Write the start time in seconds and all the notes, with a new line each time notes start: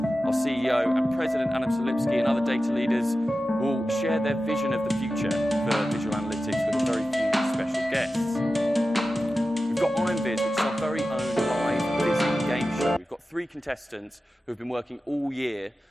0.04 C2 E5
0.24 C4
0.65 E5
0.86 C4
1.05 C2
1.25 E5
1.46 C2
1.66 G1 A#3
1.86 D4
1.96 D3
2.07 G1 D5
2.27 G1 A#3
2.46 D4
2.87 A#3
3.28 A1 C#5
3.49 A3
3.79 A2
3.89 C#5
4.09 A3
4.29 A1
4.49 C#5
4.70 A1
4.90 D2 A3, kick, closed hi-hat
5.11 C2 D4
5.21 D2, kick
5.31 D2 D5, closed hi-hat
5.51 A3, closed hi-hat
5.61 D3
5.71 D4, snare, clap, closed hi-hat
5.91 D2, kick, closed hi-hat
6.12 D2 A3, kick, closed hi-hat
6.32 closed hi-hat
6.42 A2
6.52 C2 E5, kick, closed hi-hat
6.73 C4, closed hi-hat
6.79 C2, kick, closed hi-hat
6.86 closed hi-hat
6.93 closed hi-hat
7.13 E5, closed hi-hat
7.34 C4, snare, clap, closed hi-hat
7.54 C2, kick, closed hi-hat
7.74 E5, closed hi-hat
7.94 C2, open hi-hat
8.15 G1 A#3, kick, closed hi-hat
8.35 D3 D4
8.45 G1, kick
8.55 G1 D5, closed hi-hat
8.75 A#3, closed hi-hat
8.95 D2 D4, snare, clap, closed hi-hat
9.16 D2, kick, closed hi-hat
9.36 G1 A#3, kick, closed hi-hat
9.57 closed hi-hat
9.77 A1 C#5, kick, closed hi-hat
9.97 A2 A3, closed hi-hat
10.07 A1, kick, closed hi-hat
10.17 closed hi-hat
10.37 C#5, closed hi-hat
10.58 A3, snare, clap, closed hi-hat
10.78 A1, kick, closed hi-hat
10.98 A1 C#5, kick, closed hi-hat
11.19 A1, open hi-hat
11.36 D2 F3 A3 D4 A4 F5 D6, kick, closed hi-hat, crash
11.41 D5
11.59 C2 D4
11.69 D2, kick
11.79 D2 D5, closed hi-hat
11.98 F3 A3 D4 A4, closed hi-hat
12.02 C5
12.10 D3
12.20 D4, snare, clap, closed hi-hat
12.40 D2, kick, closed hi-hat
12.60 D2 A3, kick, closed hi-hat
12.78 F3 A3 D4 A4, closed hi-hat
12.83 F5
12.91 A2